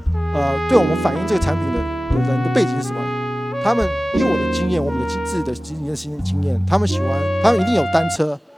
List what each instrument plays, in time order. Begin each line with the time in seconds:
0.06 upright bass E2
0.15 trumpet G#4
0.72 grand piano F#3 B3 D4 E4 G#4
1.16 trumpet E4
1.41 upright bass F#2
1.76 upright bass D2
2.10 upright bass B2, grand piano B3 C#4 F#4
2.17 trumpet F#4
2.84 trumpet G#4
3.53 trumpet C#5
3.80 upright bass D2
4.14 upright bass D#2, grand piano F#3 A#3 C#4 D#4 F4
4.20 trumpet C5
4.88 trumpet A#4
6.19 upright bass F#2
6.89 grand piano D#4 F4
6.93 trumpet C#5
7.59 trumpet F5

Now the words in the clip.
呃，对我们反映这个产品的的人的背景是什么？他们以我的经验，我们的自己的经验、新的经验，他们喜欢，他们一定有单车，